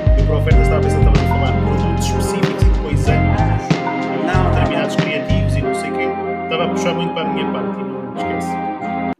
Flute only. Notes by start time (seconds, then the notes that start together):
Already playing: D#5
0.51 F5
0.83 G5
1.16 F5
1.64 G#5
3.06 F5
3.38 G5
3.70 F5
4.19 D#5
5.63 F5
5.93 G5
6.24 F5
6.75 G#5
8.16 F5
8.47 G5
8.80 F5